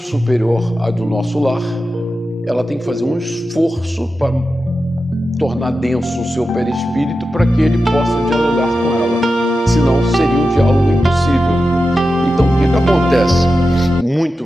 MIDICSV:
0, 0, Header, 1, 5, 480
1, 0, Start_track
1, 0, Key_signature, -2, "major"
1, 0, Tempo, 909091
1, 66, Time_signature, 4, 2, 24, 8
1, 7402, End_track
2, 0, Start_track
2, 0, Title_t, "String section"
2, 0, Program_c, 0, 48
2, 3903, Note_on_c, 0, 74, 51
2, 3904, Note_on_c, 0, 58, 54
2, 3904, Note_on_c, 0, 86, 58
2, 3905, Note_on_c, 0, 77, 47
2, 5805, Note_off_c, 0, 74, 0
2, 5806, Note_off_c, 0, 58, 0
2, 5806, Note_off_c, 0, 77, 0
2, 5806, Note_off_c, 0, 86, 0
2, 5824, Note_on_c, 0, 72, 50
2, 5824, Note_on_c, 0, 84, 60
2, 5825, Note_on_c, 0, 69, 52
2, 5825, Note_on_c, 0, 77, 50
2, 7402, Note_off_c, 0, 69, 0
2, 7402, Note_off_c, 0, 72, 0
2, 7402, Note_off_c, 0, 77, 0
2, 7402, Note_off_c, 0, 84, 0
2, 7402, End_track
3, 0, Start_track
3, 0, Title_t, "Clean electric guitar"
3, 0, Program_c, 1, 27
3, 4154, Note_on_c, 1, 69, 64
3, 4374, Note_off_c, 1, 69, 0
3, 4394, Note_on_c, 1, 70, 75
3, 4849, Note_off_c, 1, 70, 0
3, 4874, Note_on_c, 1, 70, 73
3, 5353, Note_off_c, 1, 70, 0
3, 5355, Note_on_c, 1, 67, 59
3, 5809, Note_off_c, 1, 67, 0
3, 5836, Note_on_c, 1, 65, 68
3, 6317, Note_off_c, 1, 65, 0
3, 6319, Note_on_c, 1, 67, 66
3, 6796, Note_off_c, 1, 67, 0
3, 6798, Note_on_c, 1, 65, 59
3, 7402, Note_off_c, 1, 65, 0
3, 7402, End_track
4, 0, Start_track
4, 0, Title_t, "Tine electric piano"
4, 0, Program_c, 2, 4
4, 63, Note_on_c, 2, 46, 36
4, 168, Control_c, 2, 64, 127
4, 301, Note_on_c, 2, 53, 29
4, 544, Note_on_c, 2, 62, 34
4, 783, Note_on_c, 2, 65, 34
4, 1025, Note_on_c, 2, 70, 34
4, 1242, Note_off_c, 2, 53, 0
4, 1484, Note_off_c, 2, 62, 0
4, 1503, Note_off_c, 2, 65, 0
4, 1510, Note_on_c, 2, 65, 37
4, 1963, Note_off_c, 2, 46, 0
4, 1964, Note_off_c, 2, 70, 0
4, 1973, Note_off_c, 2, 65, 0
4, 1988, Note_on_c, 2, 41, 43
4, 1993, Control_c, 2, 64, 0
4, 2091, Control_c, 2, 64, 127
4, 2226, Note_on_c, 2, 48, 31
4, 2465, Note_on_c, 2, 53, 31
4, 2705, Note_on_c, 2, 57, 36
4, 2945, Note_on_c, 2, 60, 37
4, 3165, Note_off_c, 2, 48, 0
4, 3183, Note_on_c, 2, 77, 46
4, 3404, Note_off_c, 2, 53, 0
4, 3407, Note_off_c, 2, 77, 0
4, 3420, Note_off_c, 2, 57, 0
4, 3426, Note_on_c, 2, 57, 38
4, 3427, Note_on_c, 2, 79, 46
4, 3538, Note_off_c, 2, 79, 0
4, 3546, Note_on_c, 2, 81, 44
4, 3884, Note_off_c, 2, 60, 0
4, 3885, Note_off_c, 2, 81, 0
4, 3886, Note_off_c, 2, 41, 0
4, 3892, Note_off_c, 2, 57, 0
4, 3906, Note_on_c, 2, 58, 48
4, 3912, Control_c, 2, 64, 0
4, 4016, Control_c, 2, 64, 127
4, 4030, Note_on_c, 2, 65, 35
4, 4142, Note_off_c, 2, 58, 0
4, 4148, Note_on_c, 2, 58, 36
4, 4258, Note_off_c, 2, 65, 0
4, 4264, Note_on_c, 2, 65, 42
4, 4383, Note_off_c, 2, 58, 0
4, 4389, Note_on_c, 2, 58, 42
4, 4499, Note_off_c, 2, 65, 0
4, 4506, Note_on_c, 2, 65, 38
4, 4614, Note_off_c, 2, 58, 0
4, 4620, Note_on_c, 2, 58, 41
4, 4739, Note_off_c, 2, 65, 0
4, 4746, Note_on_c, 2, 65, 36
4, 4858, Note_off_c, 2, 58, 0
4, 4865, Note_on_c, 2, 58, 49
4, 4977, Note_off_c, 2, 65, 0
4, 4983, Note_on_c, 2, 65, 39
4, 5097, Note_off_c, 2, 58, 0
4, 5103, Note_on_c, 2, 58, 39
4, 5213, Note_off_c, 2, 65, 0
4, 5220, Note_on_c, 2, 65, 46
4, 5332, Note_off_c, 2, 58, 0
4, 5338, Note_on_c, 2, 58, 46
4, 5454, Note_off_c, 2, 65, 0
4, 5460, Note_on_c, 2, 65, 40
4, 5576, Note_off_c, 2, 58, 0
4, 5583, Note_on_c, 2, 58, 45
4, 5698, Note_off_c, 2, 65, 0
4, 5704, Note_on_c, 2, 65, 40
4, 5817, Note_off_c, 2, 58, 0
4, 5821, Note_off_c, 2, 65, 0
4, 5823, Note_on_c, 2, 53, 51
4, 5832, Control_c, 2, 64, 0
4, 5938, Control_c, 2, 64, 127
4, 5941, Note_on_c, 2, 60, 38
4, 6058, Note_off_c, 2, 53, 0
4, 6064, Note_on_c, 2, 53, 42
4, 6181, Note_off_c, 2, 60, 0
4, 6187, Note_on_c, 2, 60, 46
4, 6295, Note_off_c, 2, 53, 0
4, 6301, Note_on_c, 2, 53, 40
4, 6418, Note_off_c, 2, 60, 0
4, 6424, Note_on_c, 2, 60, 37
4, 6534, Note_off_c, 2, 53, 0
4, 6540, Note_on_c, 2, 53, 44
4, 6655, Note_off_c, 2, 60, 0
4, 6661, Note_on_c, 2, 60, 40
4, 6775, Note_off_c, 2, 53, 0
4, 6781, Note_on_c, 2, 53, 53
4, 6893, Note_off_c, 2, 60, 0
4, 6900, Note_on_c, 2, 60, 40
4, 7013, Note_off_c, 2, 53, 0
4, 7020, Note_on_c, 2, 53, 43
4, 7135, Note_off_c, 2, 60, 0
4, 7141, Note_on_c, 2, 60, 44
4, 7250, Note_off_c, 2, 53, 0
4, 7257, Note_on_c, 2, 53, 51
4, 7374, Note_off_c, 2, 60, 0
4, 7380, Note_on_c, 2, 60, 42
4, 7402, Note_off_c, 2, 53, 0
4, 7402, Note_off_c, 2, 60, 0
4, 7402, End_track
5, 0, Start_track
5, 0, Title_t, "Fingered electric bass"
5, 0, Program_c, 3, 33
5, 3903, Note_on_c, 3, 34, 75
5, 4622, Note_off_c, 3, 34, 0
5, 4622, Note_on_c, 3, 41, 64
5, 5083, Note_off_c, 3, 41, 0
5, 5104, Note_on_c, 3, 34, 56
5, 5564, Note_off_c, 3, 34, 0
5, 5582, Note_on_c, 3, 31, 62
5, 5807, Note_off_c, 3, 31, 0
5, 5821, Note_on_c, 3, 29, 65
5, 6522, Note_off_c, 3, 29, 0
5, 6544, Note_on_c, 3, 36, 74
5, 7004, Note_off_c, 3, 36, 0
5, 7025, Note_on_c, 3, 29, 67
5, 7402, Note_off_c, 3, 29, 0
5, 7402, End_track
0, 0, End_of_file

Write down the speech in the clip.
superior ao do nosso lar, ela tem que fazer um esforço para tornar denso o seu perispírito para que ele possa dialogar com ela. Senão seria um diálogo impossível. Então o que, que acontece? Muito,